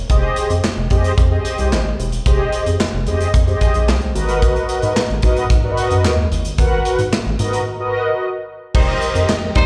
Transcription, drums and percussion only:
0.10 kick loud
0.10 closed hi-hat medium
0.36 closed hi-hat medium
0.50 closed hi-hat medium
0.64 snare loud
0.64 clap loud
0.90 kick medium
0.90 closed hi-hat medium
1.04 closed hi-hat medium
1.18 kick loud
1.18 closed hi-hat medium
1.45 closed hi-hat medium
1.58 closed hi-hat medium
1.73 snare loud
1.73 clap medium
2.00 closed hi-hat medium
2.12 closed hi-hat medium
2.26 kick loud
2.26 closed hi-hat medium
2.52 closed hi-hat medium
2.66 closed hi-hat medium
2.80 snare loud
2.80 clap medium
3.07 closed hi-hat medium
3.21 closed hi-hat medium
3.34 kick loud
3.34 closed hi-hat medium
3.48 closed hi-hat soft
3.61 kick medium
3.61 closed hi-hat medium
3.74 closed hi-hat medium
3.89 snare loud
3.89 clap medium
4.02 closed hi-hat soft
4.16 closed hi-hat medium
4.29 closed hi-hat medium
4.42 kick loud
4.42 closed hi-hat loud
4.56 closed hi-hat soft
4.69 closed hi-hat medium
4.82 closed hi-hat soft
4.97 snare loud
4.97 clap loud
5.10 closed hi-hat soft
5.22 kick medium
5.22 closed hi-hat medium
5.37 closed hi-hat medium
5.50 kick loud
5.50 closed hi-hat medium
5.77 closed hi-hat medium
5.91 closed hi-hat medium
6.05 snare medium
6.05 clap medium
6.32 closed hi-hat medium
6.45 closed hi-hat medium
6.58 kick loud
6.58 closed hi-hat medium
6.85 closed hi-hat medium
6.99 closed hi-hat medium
7.13 snare loud
7.13 clap medium
7.39 closed hi-hat medium
7.53 closed hi-hat medium
8.75 kick loud
8.75 crash medium
9.02 closed hi-hat medium
9.15 closed hi-hat medium
9.29 snare loud
9.29 clap medium
9.55 kick loud
9.55 closed hi-hat medium

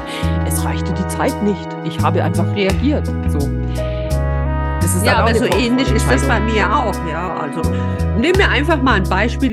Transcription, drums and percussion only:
0.23 cabasa soft
0.58 cabasa medium
1.29 cabasa medium
1.99 cabasa soft
2.35 cabasa soft
2.70 finger snap medium
2.70 kick loud
2.70 cabasa medium
3.05 cabasa soft
3.40 cabasa soft
3.75 cabasa soft
4.11 cabasa soft
4.81 cabasa medium
5.52 finger snap medium
5.52 kick loud
5.52 cabasa soft
5.87 cabasa soft
6.23 cabasa soft
6.93 cabasa soft
7.64 cabasa soft
7.99 cabasa soft
8.34 finger snap medium
8.34 kick loud
8.34 cabasa medium
8.70 cabasa soft
9.05 cabasa soft
9.40 cabasa soft

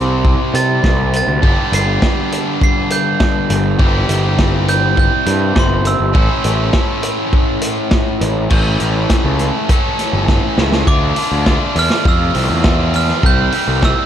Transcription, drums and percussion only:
0.25 kick loud
0.55 closed hi-hat medium
0.84 kick loud
0.84 snare medium
1.13 closed hi-hat medium
1.43 kick loud
1.73 closed hi-hat loud
2.02 kick loud
2.02 snare loud
2.32 closed hi-hat medium
2.61 kick loud
2.90 closed hi-hat loud
3.20 kick loud
3.20 snare loud
3.50 closed hi-hat medium
3.79 kick loud
4.09 closed hi-hat medium
4.39 kick medium
4.39 snare loud
4.68 closed hi-hat medium
4.97 kick loud
5.26 closed hi-hat medium
5.56 kick loud
5.56 snare loud
5.85 closed hi-hat medium
6.15 kick loud
6.44 closed hi-hat medium
6.73 kick loud
6.73 snare loud
7.03 closed hi-hat medium
7.33 kick loud
7.62 closed hi-hat loud
7.91 kick loud
7.91 snare loud
8.21 closed hi-hat medium
8.50 kick loud
8.50 crash loud
8.80 closed hi-hat medium
9.10 kick loud
9.10 snare loud
9.10 closed hi-hat medium
9.39 closed hi-hat medium
9.69 kick loud
9.69 closed hi-hat medium
9.99 snare soft
9.99 closed hi-hat medium
10.28 kick loud
10.28 snare medium
10.58 snare medium
10.72 snare medium
10.87 kick loud
11.16 open hi-hat medium
11.46 kick medium
11.46 snare loud
11.76 open hi-hat medium
11.90 snare medium
12.05 kick loud
12.35 open hi-hat medium
12.64 kick loud
12.64 snare loud
12.94 open hi-hat medium
13.08 snare soft
13.23 kick loud
13.52 open hi-hat medium
13.82 kick loud
13.82 snare loud

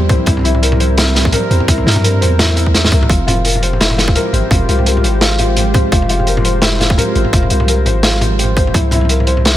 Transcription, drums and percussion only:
0.09 kick loud
0.09 closed hi-hat soft
0.09 mid tom medium
0.26 kick loud
0.26 closed hi-hat medium
0.37 mid tom medium
0.39 mid tom soft
0.41 mid tom soft
0.43 closed hi-hat medium
0.43 mid tom soft
0.55 mid tom medium
0.63 closed hi-hat medium
0.72 mid tom medium
0.80 closed hi-hat medium
0.98 snare loud
0.98 closed hi-hat loud
0.98 mid tom medium
1.15 snare medium
1.15 closed hi-hat medium
1.15 mid tom soft
1.21 kick loud
1.21 mid tom soft
1.27 mid tom soft
1.32 closed hi-hat medium
1.32 mid tom medium
1.51 closed hi-hat medium
1.60 mid tom medium
1.68 kick loud
1.68 closed hi-hat loud
1.78 mid tom medium
1.87 snare medium
1.91 closed hi-hat medium
1.96 mid tom medium
2.04 closed hi-hat medium
2.22 closed hi-hat medium
2.22 mid tom medium
2.39 snare loud
2.39 closed hi-hat medium
2.39 mid tom medium
2.57 closed hi-hat medium
2.66 kick medium
2.74 snare medium
2.74 closed hi-hat medium
2.84 snare medium
2.84 mid tom medium
2.92 kick loud
2.92 closed hi-hat medium
3.01 mid tom medium
3.09 kick loud
3.09 closed hi-hat medium
3.09 mid tom medium
3.28 closed hi-hat medium
3.28 mid tom medium
3.45 closed hi-hat medium
3.47 closed hi-hat medium
3.50 closed hi-hat medium
3.52 closed hi-hat soft
3.52 mid tom medium
3.63 closed hi-hat medium
3.73 mid tom medium
3.81 snare loud
3.81 closed hi-hat loud
3.90 mid tom medium
3.98 snare medium
3.98 closed hi-hat medium
4.08 kick loud
4.16 closed hi-hat medium
4.16 mid tom medium
4.34 closed hi-hat medium
4.34 mid tom medium
4.51 kick loud
4.51 closed hi-hat medium
4.51 mid tom medium
4.69 closed hi-hat medium
4.79 mid tom soft
4.86 closed hi-hat medium
4.97 mid tom soft
5.04 closed hi-hat medium
5.21 snare loud
5.21 closed hi-hat loud
5.39 closed hi-hat medium
5.39 mid tom medium
5.57 closed hi-hat loud
5.57 mid tom medium
5.74 kick loud
5.74 closed hi-hat medium
5.74 mid tom medium
5.92 kick loud
5.92 closed hi-hat medium
6.02 mid tom medium
6.09 closed hi-hat medium
6.20 mid tom soft
6.27 closed hi-hat medium
6.37 mid tom medium
6.45 closed hi-hat medium
6.62 snare loud
6.62 closed hi-hat loud
6.62 mid tom medium
6.80 snare medium
6.80 closed hi-hat medium
6.80 mid tom medium
6.90 kick loud
6.98 closed hi-hat loud
6.98 mid tom medium
7.15 closed hi-hat medium
7.25 mid tom medium
7.33 kick loud
7.33 closed hi-hat medium
7.43 mid tom soft
7.50 closed hi-hat medium
7.60 mid tom medium
7.68 closed hi-hat medium
7.86 closed hi-hat medium
7.86 mid tom medium
8.03 snare loud
8.03 closed hi-hat loud
8.03 mid tom medium
8.21 closed hi-hat medium
8.21 mid tom medium
8.39 closed hi-hat medium
8.43 mid tom medium
8.57 kick loud
8.57 closed hi-hat medium
8.67 mid tom medium
8.74 kick loud
8.74 closed hi-hat medium
8.74 mid tom medium
8.91 closed hi-hat medium
8.91 mid tom medium
8.96 mid tom medium
9.01 mid tom medium
9.05 mid tom soft
9.09 closed hi-hat medium
9.20 mid tom medium
9.27 closed hi-hat medium
9.37 mid tom medium
9.45 snare loud
9.45 closed hi-hat loud

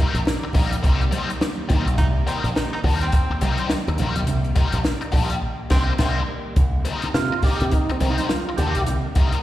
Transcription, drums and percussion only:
0.15 closed hi-hat soft
0.25 snare loud
0.25 muted conga soft
0.53 kick medium
0.53 open hi-hat medium
0.53 muted conga soft
0.53 low conga medium
0.72 closed hi-hat medium
0.84 kick loud
0.84 closed hi-hat medium
0.84 muted conga soft
1.01 closed hi-hat soft
1.12 closed hi-hat medium
1.12 muted conga soft
1.12 high conga medium
1.30 closed hi-hat soft
1.41 snare loud
1.41 high conga medium
1.70 kick medium
1.70 closed hi-hat medium
1.70 high conga medium
1.70 low conga medium
1.87 closed hi-hat medium
1.98 kick loud
1.98 closed hi-hat medium
1.98 muted conga soft
1.98 low conga medium
2.27 closed hi-hat medium
2.44 closed hi-hat soft
2.55 snare loud
2.55 muted conga soft
2.84 kick medium
2.84 open hi-hat medium
2.84 low conga medium
3.01 closed hi-hat medium
3.12 kick medium
3.12 closed hi-hat medium
3.12 muted conga soft
3.41 closed hi-hat medium
3.41 muted conga soft
3.41 high conga medium
3.58 closed hi-hat soft
3.70 snare loud
3.70 muted conga soft
3.70 high conga medium
3.87 closed hi-hat soft
3.98 closed hi-hat medium
3.98 muted conga soft
3.98 high conga medium
3.98 low conga medium
4.16 closed hi-hat medium
4.27 closed hi-hat medium
4.27 muted conga soft
4.27 low conga medium
4.44 closed hi-hat soft
4.56 kick medium
4.56 closed hi-hat medium
4.56 muted conga soft
4.72 closed hi-hat medium
4.84 snare loud
4.84 muted conga soft
5.01 closed hi-hat soft
5.12 kick medium
5.12 open hi-hat medium
5.12 muted conga soft
5.12 low conga medium
5.30 closed hi-hat medium
5.70 kick medium
5.70 snare loud
5.70 crash medium
5.98 kick medium
5.98 snare loud
5.98 crash medium
6.56 kick loud
6.56 closed hi-hat medium
6.56 muted conga soft
6.56 low conga medium
6.85 closed hi-hat medium
6.85 muted conga soft
7.02 closed hi-hat medium
7.14 snare loud
7.42 kick medium
7.42 open hi-hat medium
7.42 muted conga soft
7.42 low conga medium
7.60 closed hi-hat soft
7.71 kick medium
7.71 closed hi-hat medium
7.71 muted conga soft
7.89 closed hi-hat soft
8.00 closed hi-hat medium
8.00 muted conga soft
8.00 high conga medium
8.18 closed hi-hat soft
8.29 snare loud
8.29 muted conga soft
8.29 high conga medium
8.58 closed hi-hat medium
8.58 high conga medium
8.58 low conga medium
8.75 closed hi-hat medium
8.87 closed hi-hat medium
8.87 muted conga soft
8.87 low conga medium
9.15 kick medium
9.15 closed hi-hat medium
9.32 closed hi-hat soft

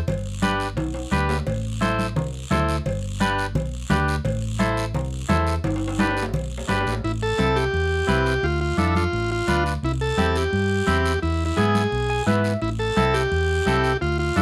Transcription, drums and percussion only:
0.08 cowbell loud
0.08 low conga medium
0.08 long guiro medium
0.42 cowbell medium
0.42 high conga medium
0.42 short guiro medium
0.60 short guiro medium
0.77 cowbell medium
0.77 low conga medium
0.77 high timbale medium
0.77 long guiro medium
0.94 high timbale medium
1.12 cowbell medium
1.12 high conga medium
1.12 short guiro medium
1.29 low timbale loud
1.29 short guiro medium
1.47 cowbell loud
1.47 low conga medium
1.47 long guiro medium
1.82 cowbell medium
1.82 high conga medium
1.82 short guiro medium
1.99 high conga medium
1.99 short guiro medium
2.16 cowbell medium
2.16 low conga medium
2.16 long guiro medium
2.51 cowbell medium
2.51 high conga medium
2.51 low conga medium
2.51 low timbale medium
2.51 short guiro medium
2.69 short guiro medium
2.86 cowbell loud
2.86 low conga medium
2.86 long guiro medium
3.21 cowbell medium
3.21 high conga medium
3.21 short guiro medium
3.38 short guiro medium
3.55 cowbell medium
3.55 low conga medium
3.55 long guiro medium
3.90 cowbell medium
3.90 high conga medium
3.90 low conga medium
3.90 low timbale medium
3.90 short guiro medium
4.08 short guiro medium
4.25 cowbell loud
4.25 low conga medium
4.25 long guiro medium
4.60 cowbell medium
4.60 high conga medium
4.60 short guiro medium
4.77 short guiro medium
4.94 cowbell medium
4.94 low conga medium
4.94 long guiro medium
5.29 cowbell medium
5.29 high conga medium
5.29 low conga medium
5.29 low timbale medium
5.29 short guiro medium
5.47 short guiro medium
5.64 cowbell loud
5.64 low conga medium
5.64 high timbale medium
5.64 long guiro medium
5.76 high timbale medium
5.88 high timbale medium
5.99 cowbell medium
5.99 high conga medium
5.99 high timbale medium
5.99 short guiro medium
6.11 low timbale medium
6.17 short guiro medium
6.22 low timbale medium
6.34 cowbell medium
6.34 low conga medium
6.34 long guiro medium
6.58 low timbale medium
6.69 cowbell medium
6.69 high conga medium
6.69 low timbale medium
6.69 short guiro medium
6.81 low timbale medium
6.87 short guiro medium
6.92 low timbale medium
7.05 long guiro medium
7.39 high conga medium
7.39 short guiro medium
7.56 short guiro medium
7.74 long guiro medium
8.08 high conga medium
8.08 short guiro medium
8.26 short guiro medium
8.43 long guiro medium
8.78 high conga medium
8.78 short guiro medium
8.95 high conga medium
8.95 short guiro medium
9.13 long guiro medium
9.48 high conga medium
9.48 short guiro medium
9.66 short guiro medium
9.84 long guiro medium
10.18 high conga medium
10.18 short guiro medium
10.36 short guiro medium
10.53 long guiro medium
10.87 high conga medium
10.87 short guiro medium
11.06 short guiro medium
11.23 long guiro medium
11.57 high conga medium
11.57 short guiro medium
11.75 high conga medium
11.75 short guiro medium
11.92 long guiro medium
12.27 high conga medium
12.27 short guiro medium
12.44 short guiro medium
12.62 long guiro medium
12.97 high conga medium
12.97 short guiro medium
13.14 short guiro medium
13.32 long guiro medium
13.66 high conga medium
13.66 short guiro medium
13.84 short guiro medium
14.02 long guiro medium
14.37 high conga medium
14.37 short guiro medium

